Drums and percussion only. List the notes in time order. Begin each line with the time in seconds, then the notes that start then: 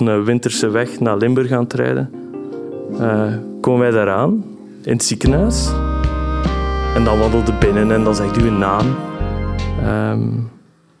5.26 kick, closed hi-hat
6.04 kick, closed hi-hat
6.43 snare, closed hi-hat
7.23 closed hi-hat
7.62 kick, closed hi-hat
8.40 kick, closed hi-hat
8.79 snare, closed hi-hat
9.59 closed hi-hat